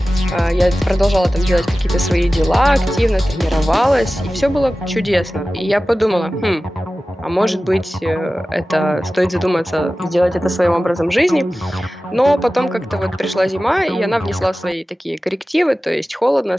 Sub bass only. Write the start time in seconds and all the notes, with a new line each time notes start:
0.07 F#1
0.17 F#1
0.50 F#1
0.60 F#1
0.93 F#1
1.03 F#1
1.36 F#1
1.46 F#1
1.79 F#1
1.90 F#1
2.22 F#1
2.33 F#1
2.66 F#1
2.76 F#1
3.09 F#1
3.19 F#1
3.52 F#1
3.62 F#1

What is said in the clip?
э, я продолжала там делать какие-то свои дела активно, тренировалась, и все было чудесно. И я подумала, хм, а может быть, э, это стоит задуматься, сделать это своим образом жизни. Но потом как-то вот пришла зима, и она внесла свои такие коррективы, то есть холодно